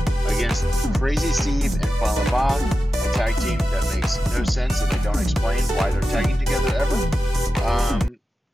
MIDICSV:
0, 0, Header, 1, 5, 480
1, 0, Start_track
1, 0, Key_signature, 1, "minor"
1, 0, Tempo, 441176
1, 72, Time_signature, 4, 2, 24, 8
1, 8791, End_track
2, 0, Start_track
2, 0, Title_t, "Supersaw synth"
2, 0, Program_c, 0, 81
2, 74, Note_on_c, 0, 67, 80
2, 74, Note_on_c, 0, 71, 96
2, 428, Note_off_c, 0, 67, 0
2, 428, Note_off_c, 0, 71, 0
2, 552, Note_on_c, 0, 67, 80
2, 553, Note_on_c, 0, 71, 93
2, 907, Note_off_c, 0, 67, 0
2, 907, Note_off_c, 0, 71, 0
2, 1273, Note_on_c, 0, 67, 81
2, 1273, Note_on_c, 0, 71, 98
2, 1627, Note_off_c, 0, 67, 0
2, 1627, Note_off_c, 0, 71, 0
2, 1992, Note_on_c, 0, 71, 74
2, 1992, Note_on_c, 0, 74, 100
2, 2258, Note_off_c, 0, 71, 0
2, 2258, Note_off_c, 0, 74, 0
2, 2354, Note_on_c, 0, 62, 80
2, 2354, Note_on_c, 0, 71, 96
2, 2619, Note_off_c, 0, 62, 0
2, 2619, Note_off_c, 0, 71, 0
2, 2712, Note_on_c, 0, 66, 76
2, 2713, Note_on_c, 0, 69, 92
2, 3067, Note_off_c, 0, 66, 0
2, 3067, Note_off_c, 0, 69, 0
2, 3194, Note_on_c, 0, 71, 78
2, 3194, Note_on_c, 0, 74, 95
2, 3459, Note_off_c, 0, 71, 0
2, 3459, Note_off_c, 0, 74, 0
2, 3555, Note_on_c, 0, 71, 75
2, 3555, Note_on_c, 0, 76, 92
2, 3819, Note_off_c, 0, 76, 0
2, 3820, Note_off_c, 0, 71, 0
2, 3915, Note_on_c, 0, 71, 79
2, 3915, Note_on_c, 0, 76, 93
2, 4268, Note_off_c, 0, 71, 0
2, 4268, Note_off_c, 0, 76, 0
2, 4394, Note_on_c, 0, 71, 78
2, 4394, Note_on_c, 0, 76, 95
2, 4748, Note_off_c, 0, 71, 0
2, 4748, Note_off_c, 0, 76, 0
2, 5113, Note_on_c, 0, 74, 78
2, 5113, Note_on_c, 0, 78, 95
2, 5467, Note_off_c, 0, 74, 0
2, 5467, Note_off_c, 0, 78, 0
2, 5833, Note_on_c, 0, 67, 76
2, 5833, Note_on_c, 0, 71, 99
2, 6099, Note_off_c, 0, 67, 0
2, 6099, Note_off_c, 0, 71, 0
2, 6192, Note_on_c, 0, 69, 98
2, 6193, Note_on_c, 0, 66, 81
2, 6458, Note_off_c, 0, 66, 0
2, 6458, Note_off_c, 0, 69, 0
2, 6552, Note_on_c, 0, 62, 79
2, 6552, Note_on_c, 0, 66, 92
2, 6907, Note_off_c, 0, 62, 0
2, 6907, Note_off_c, 0, 66, 0
2, 7032, Note_on_c, 0, 67, 80
2, 7032, Note_on_c, 0, 71, 100
2, 7298, Note_off_c, 0, 67, 0
2, 7298, Note_off_c, 0, 71, 0
2, 7393, Note_on_c, 0, 67, 76
2, 7393, Note_on_c, 0, 71, 96
2, 7659, Note_off_c, 0, 67, 0
2, 7659, Note_off_c, 0, 71, 0
2, 7751, Note_on_c, 0, 67, 75
2, 7752, Note_on_c, 0, 71, 93
2, 8106, Note_off_c, 0, 67, 0
2, 8107, Note_off_c, 0, 71, 0
2, 8232, Note_on_c, 0, 67, 75
2, 8233, Note_on_c, 0, 71, 95
2, 8587, Note_off_c, 0, 67, 0
2, 8587, Note_off_c, 0, 71, 0
2, 8791, End_track
3, 0, Start_track
3, 0, Title_t, "Supersaw synth"
3, 0, Program_c, 1, 81
3, 72, Note_on_c, 1, 71, 96
3, 427, Note_off_c, 1, 71, 0
3, 553, Note_on_c, 1, 71, 100
3, 907, Note_off_c, 1, 71, 0
3, 1271, Note_on_c, 1, 71, 99
3, 1626, Note_off_c, 1, 71, 0
3, 1993, Note_on_c, 1, 74, 108
3, 2259, Note_off_c, 1, 74, 0
3, 2351, Note_on_c, 1, 71, 97
3, 2618, Note_off_c, 1, 71, 0
3, 2711, Note_on_c, 1, 69, 94
3, 3066, Note_off_c, 1, 69, 0
3, 3192, Note_on_c, 1, 74, 97
3, 3458, Note_off_c, 1, 74, 0
3, 3552, Note_on_c, 1, 76, 92
3, 3818, Note_off_c, 1, 76, 0
3, 3914, Note_on_c, 1, 76, 101
3, 4268, Note_off_c, 1, 76, 0
3, 4392, Note_on_c, 1, 76, 101
3, 4747, Note_off_c, 1, 76, 0
3, 5115, Note_on_c, 1, 78, 95
3, 5468, Note_off_c, 1, 78, 0
3, 5833, Note_on_c, 1, 71, 110
3, 6099, Note_off_c, 1, 71, 0
3, 6193, Note_on_c, 1, 69, 94
3, 6459, Note_off_c, 1, 69, 0
3, 6553, Note_on_c, 1, 66, 92
3, 6907, Note_off_c, 1, 66, 0
3, 7034, Note_on_c, 1, 71, 99
3, 7299, Note_off_c, 1, 71, 0
3, 7393, Note_on_c, 1, 71, 94
3, 7659, Note_off_c, 1, 71, 0
3, 7753, Note_on_c, 1, 71, 100
3, 8107, Note_off_c, 1, 71, 0
3, 8233, Note_on_c, 1, 71, 103
3, 8587, Note_off_c, 1, 71, 0
3, 8791, End_track
4, 0, Start_track
4, 0, Title_t, "Analog synth bass"
4, 0, Program_c, 2, 38
4, 312, Note_on_c, 2, 28, 98
4, 410, Note_off_c, 2, 28, 0
4, 432, Note_on_c, 2, 28, 84
4, 530, Note_off_c, 2, 28, 0
4, 672, Note_on_c, 2, 40, 76
4, 770, Note_off_c, 2, 40, 0
4, 791, Note_on_c, 2, 28, 89
4, 890, Note_off_c, 2, 28, 0
4, 911, Note_on_c, 2, 28, 81
4, 1010, Note_off_c, 2, 28, 0
4, 1272, Note_on_c, 2, 28, 95
4, 1370, Note_off_c, 2, 28, 0
4, 1392, Note_on_c, 2, 28, 80
4, 1490, Note_off_c, 2, 28, 0
4, 1752, Note_on_c, 2, 28, 96
4, 1850, Note_off_c, 2, 28, 0
4, 1872, Note_on_c, 2, 26, 83
4, 1970, Note_off_c, 2, 26, 0
4, 2232, Note_on_c, 2, 35, 96
4, 2330, Note_off_c, 2, 35, 0
4, 2352, Note_on_c, 2, 35, 79
4, 2450, Note_off_c, 2, 35, 0
4, 2592, Note_on_c, 2, 30, 80
4, 2690, Note_off_c, 2, 30, 0
4, 2712, Note_on_c, 2, 35, 95
4, 2810, Note_off_c, 2, 35, 0
4, 2832, Note_on_c, 2, 35, 79
4, 2930, Note_off_c, 2, 35, 0
4, 3190, Note_on_c, 2, 35, 94
4, 3289, Note_off_c, 2, 35, 0
4, 3311, Note_on_c, 2, 35, 81
4, 3409, Note_off_c, 2, 35, 0
4, 3671, Note_on_c, 2, 35, 95
4, 3769, Note_off_c, 2, 35, 0
4, 3791, Note_on_c, 2, 33, 79
4, 3890, Note_off_c, 2, 33, 0
4, 4152, Note_on_c, 2, 35, 97
4, 4250, Note_off_c, 2, 35, 0
4, 4272, Note_on_c, 2, 35, 84
4, 4370, Note_off_c, 2, 35, 0
4, 4512, Note_on_c, 2, 30, 78
4, 4610, Note_off_c, 2, 30, 0
4, 4633, Note_on_c, 2, 35, 93
4, 4731, Note_off_c, 2, 35, 0
4, 4752, Note_on_c, 2, 35, 81
4, 4850, Note_off_c, 2, 35, 0
4, 5112, Note_on_c, 2, 35, 95
4, 5210, Note_off_c, 2, 35, 0
4, 5233, Note_on_c, 2, 30, 81
4, 5330, Note_off_c, 2, 30, 0
4, 5592, Note_on_c, 2, 35, 94
4, 5690, Note_off_c, 2, 35, 0
4, 5712, Note_on_c, 2, 35, 83
4, 5810, Note_off_c, 2, 35, 0
4, 6073, Note_on_c, 2, 28, 97
4, 6170, Note_off_c, 2, 28, 0
4, 6192, Note_on_c, 2, 28, 80
4, 6290, Note_off_c, 2, 28, 0
4, 6433, Note_on_c, 2, 40, 82
4, 6530, Note_off_c, 2, 40, 0
4, 6553, Note_on_c, 2, 28, 93
4, 6650, Note_off_c, 2, 28, 0
4, 6673, Note_on_c, 2, 28, 80
4, 6771, Note_off_c, 2, 28, 0
4, 7033, Note_on_c, 2, 28, 96
4, 7131, Note_off_c, 2, 28, 0
4, 7153, Note_on_c, 2, 28, 81
4, 7251, Note_off_c, 2, 28, 0
4, 7513, Note_on_c, 2, 28, 92
4, 7610, Note_off_c, 2, 28, 0
4, 7633, Note_on_c, 2, 26, 79
4, 7731, Note_off_c, 2, 26, 0
4, 7992, Note_on_c, 2, 28, 98
4, 8090, Note_off_c, 2, 28, 0
4, 8113, Note_on_c, 2, 28, 83
4, 8210, Note_off_c, 2, 28, 0
4, 8353, Note_on_c, 2, 40, 78
4, 8450, Note_off_c, 2, 40, 0
4, 8471, Note_on_c, 2, 28, 93
4, 8570, Note_off_c, 2, 28, 0
4, 8592, Note_on_c, 2, 28, 80
4, 8690, Note_off_c, 2, 28, 0
4, 8791, End_track
5, 0, Start_track
5, 0, Title_t, "Drums"
5, 72, Note_on_c, 9, 42, 84
5, 73, Note_on_c, 9, 36, 123
5, 181, Note_off_c, 9, 36, 0
5, 181, Note_off_c, 9, 42, 0
5, 312, Note_on_c, 9, 46, 105
5, 421, Note_off_c, 9, 46, 0
5, 432, Note_on_c, 9, 42, 52
5, 541, Note_off_c, 9, 42, 0
5, 552, Note_on_c, 9, 36, 118
5, 552, Note_on_c, 9, 39, 121
5, 552, Note_on_c, 9, 42, 77
5, 661, Note_off_c, 9, 36, 0
5, 661, Note_off_c, 9, 39, 0
5, 661, Note_off_c, 9, 42, 0
5, 672, Note_on_c, 9, 42, 37
5, 781, Note_off_c, 9, 42, 0
5, 792, Note_on_c, 9, 46, 99
5, 900, Note_off_c, 9, 46, 0
5, 912, Note_on_c, 9, 42, 53
5, 912, Note_on_c, 9, 47, 74
5, 1021, Note_off_c, 9, 42, 0
5, 1021, Note_off_c, 9, 47, 0
5, 1032, Note_on_c, 9, 36, 122
5, 1032, Note_on_c, 9, 42, 71
5, 1141, Note_off_c, 9, 36, 0
5, 1141, Note_off_c, 9, 42, 0
5, 1272, Note_on_c, 9, 36, 66
5, 1272, Note_on_c, 9, 46, 116
5, 1381, Note_off_c, 9, 36, 0
5, 1381, Note_off_c, 9, 46, 0
5, 1392, Note_on_c, 9, 42, 53
5, 1501, Note_off_c, 9, 42, 0
5, 1512, Note_on_c, 9, 36, 122
5, 1513, Note_on_c, 9, 39, 120
5, 1513, Note_on_c, 9, 42, 79
5, 1513, Note_on_c, 9, 47, 76
5, 1621, Note_off_c, 9, 36, 0
5, 1621, Note_off_c, 9, 39, 0
5, 1621, Note_off_c, 9, 42, 0
5, 1621, Note_off_c, 9, 47, 0
5, 1753, Note_on_c, 9, 46, 99
5, 1753, Note_on_c, 9, 47, 81
5, 1861, Note_off_c, 9, 46, 0
5, 1861, Note_off_c, 9, 47, 0
5, 1873, Note_on_c, 9, 42, 55
5, 1982, Note_off_c, 9, 42, 0
5, 1992, Note_on_c, 9, 36, 125
5, 1993, Note_on_c, 9, 42, 75
5, 2101, Note_off_c, 9, 36, 0
5, 2102, Note_off_c, 9, 42, 0
5, 2232, Note_on_c, 9, 46, 107
5, 2341, Note_off_c, 9, 46, 0
5, 2353, Note_on_c, 9, 42, 48
5, 2462, Note_off_c, 9, 42, 0
5, 2472, Note_on_c, 9, 36, 122
5, 2473, Note_on_c, 9, 39, 117
5, 2473, Note_on_c, 9, 42, 81
5, 2581, Note_off_c, 9, 36, 0
5, 2582, Note_off_c, 9, 39, 0
5, 2582, Note_off_c, 9, 42, 0
5, 2593, Note_on_c, 9, 42, 36
5, 2702, Note_off_c, 9, 42, 0
5, 2712, Note_on_c, 9, 36, 64
5, 2713, Note_on_c, 9, 46, 101
5, 2821, Note_off_c, 9, 36, 0
5, 2822, Note_off_c, 9, 46, 0
5, 2833, Note_on_c, 9, 42, 50
5, 2833, Note_on_c, 9, 47, 76
5, 2942, Note_off_c, 9, 42, 0
5, 2942, Note_off_c, 9, 47, 0
5, 2953, Note_on_c, 9, 36, 122
5, 2953, Note_on_c, 9, 42, 76
5, 3061, Note_off_c, 9, 36, 0
5, 3062, Note_off_c, 9, 42, 0
5, 3193, Note_on_c, 9, 46, 111
5, 3301, Note_off_c, 9, 46, 0
5, 3312, Note_on_c, 9, 42, 53
5, 3421, Note_off_c, 9, 42, 0
5, 3432, Note_on_c, 9, 39, 115
5, 3432, Note_on_c, 9, 42, 74
5, 3433, Note_on_c, 9, 36, 126
5, 3541, Note_off_c, 9, 39, 0
5, 3541, Note_off_c, 9, 42, 0
5, 3542, Note_off_c, 9, 36, 0
5, 3672, Note_on_c, 9, 46, 100
5, 3672, Note_on_c, 9, 47, 82
5, 3781, Note_off_c, 9, 46, 0
5, 3781, Note_off_c, 9, 47, 0
5, 3792, Note_on_c, 9, 42, 52
5, 3901, Note_off_c, 9, 42, 0
5, 3913, Note_on_c, 9, 36, 123
5, 3913, Note_on_c, 9, 42, 76
5, 4022, Note_off_c, 9, 36, 0
5, 4022, Note_off_c, 9, 42, 0
5, 4153, Note_on_c, 9, 46, 103
5, 4262, Note_off_c, 9, 46, 0
5, 4273, Note_on_c, 9, 42, 52
5, 4382, Note_off_c, 9, 42, 0
5, 4392, Note_on_c, 9, 39, 117
5, 4392, Note_on_c, 9, 42, 75
5, 4393, Note_on_c, 9, 36, 125
5, 4501, Note_off_c, 9, 39, 0
5, 4501, Note_off_c, 9, 42, 0
5, 4502, Note_off_c, 9, 36, 0
5, 4513, Note_on_c, 9, 42, 35
5, 4621, Note_off_c, 9, 42, 0
5, 4632, Note_on_c, 9, 46, 101
5, 4633, Note_on_c, 9, 36, 65
5, 4741, Note_off_c, 9, 46, 0
5, 4742, Note_off_c, 9, 36, 0
5, 4752, Note_on_c, 9, 42, 48
5, 4752, Note_on_c, 9, 47, 75
5, 4861, Note_off_c, 9, 42, 0
5, 4861, Note_off_c, 9, 47, 0
5, 4873, Note_on_c, 9, 36, 125
5, 4873, Note_on_c, 9, 42, 70
5, 4981, Note_off_c, 9, 42, 0
5, 4982, Note_off_c, 9, 36, 0
5, 5113, Note_on_c, 9, 36, 65
5, 5113, Note_on_c, 9, 46, 113
5, 5221, Note_off_c, 9, 46, 0
5, 5222, Note_off_c, 9, 36, 0
5, 5232, Note_on_c, 9, 42, 53
5, 5341, Note_off_c, 9, 42, 0
5, 5353, Note_on_c, 9, 36, 123
5, 5353, Note_on_c, 9, 39, 115
5, 5353, Note_on_c, 9, 42, 74
5, 5353, Note_on_c, 9, 47, 80
5, 5462, Note_off_c, 9, 36, 0
5, 5462, Note_off_c, 9, 39, 0
5, 5462, Note_off_c, 9, 42, 0
5, 5462, Note_off_c, 9, 47, 0
5, 5472, Note_on_c, 9, 42, 36
5, 5581, Note_off_c, 9, 42, 0
5, 5592, Note_on_c, 9, 46, 103
5, 5592, Note_on_c, 9, 47, 84
5, 5701, Note_off_c, 9, 46, 0
5, 5701, Note_off_c, 9, 47, 0
5, 5713, Note_on_c, 9, 42, 51
5, 5821, Note_off_c, 9, 42, 0
5, 5832, Note_on_c, 9, 42, 75
5, 5833, Note_on_c, 9, 36, 115
5, 5941, Note_off_c, 9, 36, 0
5, 5941, Note_off_c, 9, 42, 0
5, 6072, Note_on_c, 9, 46, 103
5, 6181, Note_off_c, 9, 46, 0
5, 6193, Note_on_c, 9, 42, 51
5, 6302, Note_off_c, 9, 42, 0
5, 6313, Note_on_c, 9, 36, 119
5, 6313, Note_on_c, 9, 39, 112
5, 6313, Note_on_c, 9, 42, 76
5, 6421, Note_off_c, 9, 39, 0
5, 6421, Note_off_c, 9, 42, 0
5, 6422, Note_off_c, 9, 36, 0
5, 6433, Note_on_c, 9, 42, 37
5, 6542, Note_off_c, 9, 42, 0
5, 6553, Note_on_c, 9, 36, 65
5, 6553, Note_on_c, 9, 46, 93
5, 6662, Note_off_c, 9, 36, 0
5, 6662, Note_off_c, 9, 46, 0
5, 6673, Note_on_c, 9, 42, 50
5, 6673, Note_on_c, 9, 47, 82
5, 6782, Note_off_c, 9, 42, 0
5, 6782, Note_off_c, 9, 47, 0
5, 6793, Note_on_c, 9, 36, 126
5, 6793, Note_on_c, 9, 42, 71
5, 6902, Note_off_c, 9, 36, 0
5, 6902, Note_off_c, 9, 42, 0
5, 7032, Note_on_c, 9, 46, 106
5, 7141, Note_off_c, 9, 46, 0
5, 7153, Note_on_c, 9, 42, 50
5, 7262, Note_off_c, 9, 42, 0
5, 7273, Note_on_c, 9, 36, 120
5, 7273, Note_on_c, 9, 39, 115
5, 7273, Note_on_c, 9, 42, 77
5, 7381, Note_off_c, 9, 36, 0
5, 7382, Note_off_c, 9, 39, 0
5, 7382, Note_off_c, 9, 42, 0
5, 7512, Note_on_c, 9, 46, 97
5, 7512, Note_on_c, 9, 47, 89
5, 7621, Note_off_c, 9, 46, 0
5, 7621, Note_off_c, 9, 47, 0
5, 7632, Note_on_c, 9, 42, 51
5, 7741, Note_off_c, 9, 42, 0
5, 7752, Note_on_c, 9, 42, 78
5, 7753, Note_on_c, 9, 36, 116
5, 7861, Note_off_c, 9, 36, 0
5, 7861, Note_off_c, 9, 42, 0
5, 7992, Note_on_c, 9, 46, 100
5, 8100, Note_off_c, 9, 46, 0
5, 8112, Note_on_c, 9, 42, 52
5, 8221, Note_off_c, 9, 42, 0
5, 8232, Note_on_c, 9, 36, 119
5, 8232, Note_on_c, 9, 39, 118
5, 8232, Note_on_c, 9, 42, 81
5, 8341, Note_off_c, 9, 36, 0
5, 8341, Note_off_c, 9, 39, 0
5, 8341, Note_off_c, 9, 42, 0
5, 8352, Note_on_c, 9, 42, 37
5, 8461, Note_off_c, 9, 42, 0
5, 8472, Note_on_c, 9, 46, 91
5, 8581, Note_off_c, 9, 46, 0
5, 8592, Note_on_c, 9, 42, 50
5, 8592, Note_on_c, 9, 47, 83
5, 8701, Note_off_c, 9, 42, 0
5, 8701, Note_off_c, 9, 47, 0
5, 8712, Note_on_c, 9, 36, 115
5, 8712, Note_on_c, 9, 42, 72
5, 8791, Note_off_c, 9, 36, 0
5, 8791, Note_off_c, 9, 42, 0
5, 8791, End_track
0, 0, End_of_file